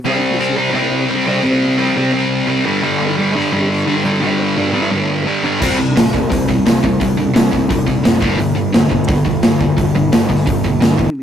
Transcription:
<<
  \new Staff \with { instrumentName = "Distorted electric guitar" } { \clef bass \time 4/4 \key c \lydian \tempo 4 = 173 <c g c'>4 <c g c'>8 <c g c'>8 <c g c'>4 <c g c'>8 <c g c'>8 | <c g c'>4 <c g c'>8 <c g c'>8 <c g c'>4 <c g c'>8 <g, d g>8 | <g, d g>4 <g, d g>8 <g, d g>8 <g, d g>4 <g, d g>8 <g, d g>8 | <g, d g>4 <g, d g>8 <g, d g>8 <g, d g>4 <g, d g>8 <g, d g>8 |
<c g c'>8 <c g>8 <c g>8 <c g>8 <c g>8 <c g>8 <c g>8 <c g>8 | <c g>8 <c g>8 <c g>8 <c g>8 <c g>8 <c g>8 <c g>8 <g, d g>8 | <g, d>8 <g, d>8 <g, d>8 <g, d>8 <g, d>8 <g, d>8 <g, d>8 <g, d>8 | <g, d>8 <g, d>8 <g, d>8 <g, d>8 <g, d>8 <g, d>8 <g, d>8 <g, d>8 | }
  \new Staff \with { instrumentName = "Picked electric bass" } { \clef bass \time 4/4 \key c \lydian r1 | r1 | r1 | r1 |
c,4 a,,8 c,8 c,4 c,8 c,8 | c,8 c,8 c,8 c,8 c,8 c,8 fis,,8 g,,8 | g,,4 e,,8 g,,8 g,,4 g,,8 g,,8 | g,,8 g,,8 g,,8 g,,8 g,,8 g,,8 g,,4 | }
  \new DrumStaff \with { instrumentName = "Drums" } \drummode { \time 4/4 r4 r4 r4 r4 | r4 r4 r4 r4 | r4 r4 r4 r4 | r4 r4 r4 r4 |
<cymc bd>4 <hho sn>8 bd8 <hho bd>8 bd8 <hho sn>8 bd8 | <hho bd>4 <hho sn>8 bd8 <hho bd>8 bd8 <hho sn>8 bd8 | hho4 <hho sn>8 bd8 <hho bd>8 bd8 <hho sn>8 bd8 | <hho bd>4 <hho sn>8 bd8 <hho bd>8 bd8 <hho sn>8 bd8 | }
>>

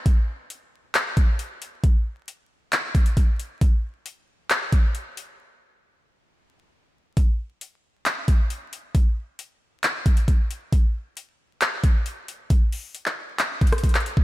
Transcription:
\new DrumStaff \with { instrumentName = "Drums" } \drummode { \time 4/4 \tempo 4 = 135 <hh bd>4 hh4 <hc hh>8 <hh bd>8 hh8 hh8 | <hh bd>4 hh4 <hc hh>8 <hh bd>16 hh16 <hh bd>8 hh8 | <hh bd>4 hh4 <hc hh>8 <hh bd>8 hh8 hh8 | r4 r4 r4 r4 |
<hh bd>4 hh4 <hc hh>8 <hh bd>8 hh8 hh8 | <hh bd>4 hh4 <hc hh>8 <hh bd>16 hh16 <hh bd>8 hh8 | <hh bd>4 hh4 <hc hh>8 <hh bd>8 hh8 hh8 | <hh bd>8 hho8 hh16 hc8. <hc hh>8 <hh bd>32 hh32 <hh ss>32 hh32 <hh bd>32 hh32 <hc hh>32 hh32 hh16 bd16 | }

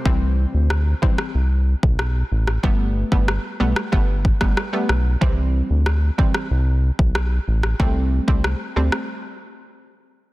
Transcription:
<<
  \new Staff \with { instrumentName = "Synth pluck" } { \time 4/4 \key c \major \tempo 4 = 93 <e g c'>4 r8 <e g c'>16 r2 r16 | <g a b>8. <g a b>16 r8 <g a b>16 r16 <g a b>16 r8 <g a b>16 r16 <g a b>16 r8 | <e g c'>4 r8 <e g c'>16 r2 r16 | <g a c'>8. <g a c'>16 r8 <g a c'>16 r2 r16 | }
  \new Staff \with { instrumentName = "Analog synth bass" } { \clef bass \time 4/4 \key c \major c,8. d,8. r8 c,8. b,,8. a,,8 | g,,8. g,,8 r16 b,,16 r16 g,,8. g,,16 r8 b,,8 | c,8. d,8. r8 c,8. b,,8. a,,8 | c,8. c,8 r16 d,16 r2 r16 | }
  \new DrumStaff \with { instrumentName = "Drums" } \drummode { \time 4/4 bd4 ss8 bd16 ss16 r8. bd16 ss8. ss16 | bd8. bd16 ss8. ss16 bd8 bd16 <bd ss>16 ss8 ss8 | bd4 ss8 bd16 ss16 r8. bd16 ss8. ss16 | bd8. bd16 ss8. ss16 r4 r4 | }
>>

